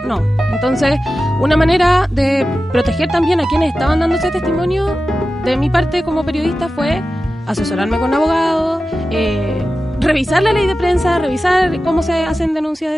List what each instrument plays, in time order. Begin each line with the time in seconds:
Already playing: upright bass C#2
0.06 grand piano G#4
0.16 upright bass G#1, grand piano B4
0.39 grand piano D#5
0.48 upright bass A1
0.53 grand piano E5
0.71 grand piano C#3 F#3 B3 E4 F#5
0.83 upright bass B1, grand piano G#5
1.05 grand piano C#3 F#3 B3 E4 A5, muted upright bass stroke
1.17 upright bass G#1, grand piano A#5
1.50 upright bass B1, grand piano C#3 F#3 B3 E4
1.72 muted upright bass stroke
1.83 upright bass G1
2.17 upright bass G2
2.40 grand piano C#3 F#3 B3 E4 G#4
2.52 upright bass F#2, grand piano A4
2.70 grand piano C5
2.75 grand piano C#5
2.85 upright bass E2, grand piano E5
3.10 grand piano G#5
3.19 upright bass F#2, grand piano A5
3.43 grand piano B5
3.52 upright bass E2, grand piano G#5
3.75 grand piano C#3 F#3 B3 D#4 F5
3.87 upright bass D#2, grand piano F#5
4.11 grand piano E5
4.20 upright bass C#2, grand piano D#5
4.43 grand piano F#3 A3 C4 D#4 C5
4.53 upright bass C2
4.87 upright bass D#2, grand piano D#4
5.08 grand piano G#2 C#3 F#3 B3 D#4 G#4
5.21 upright bass G#1, grand piano B3 G#4
5.44 grand piano F#4
5.55 upright bass B1
5.77 grand piano D#4
5.89 upright bass C#2
6.11 grand piano C#4
6.23 upright bass D#2
6.37 grand piano A#3
6.45 grand piano D#3 G#3 B3 C#4 F4
6.56 upright bass F2
6.79 grand piano D#3 A#3, muted upright bass stroke
6.90 upright bass G#2
7.24 upright bass A#2
7.57 upright bass F#2, grand piano F#3 G#3 C#4 D4
7.79 grand piano F#4
7.90 upright bass D#2, grand piano F#4 A#4
8.12 grand piano G#4, muted upright bass stroke
8.26 upright bass E2
8.45 grand piano F#4
8.59 upright bass F#2
8.80 grand piano E4
8.92 upright bass D#2, grand piano D#3 G#3 C#4 F#4
9.14 grand piano C4 D#4
9.26 upright bass G#1
9.49 grand piano F#3 C4
9.59 upright bass C2, grand piano F#3 A#3 C4 D#4
9.93 upright bass A#1
10.26 upright bass C2, grand piano D#4
10.49 grand piano C#3 F#3 B3 E4 A#4
10.60 upright bass C#2
10.83 grand piano G#4
10.94 upright bass D#2, grand piano C#3 F#3 B3 E4 A#4
11.17 grand piano G#4
11.28 upright bass F#2
11.38 upright bass E2
11.50 upright bass C#2, grand piano F#4
11.62 upright bass E2, grand piano C#3 F#3 B3 C#4
11.84 grand piano G3 E4, muted upright bass stroke
11.96 upright bass D#2
12.19 grand piano D#4
12.29 upright bass C#2, grand piano E4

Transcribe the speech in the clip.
No. Entonces, una manera de proteger también a quienes estaban dando ese testimonio, de mi parte como periodista, fue asesorarme con abogados, eh, revisar la ley de prensa, revisar cómo se hacen denuncias de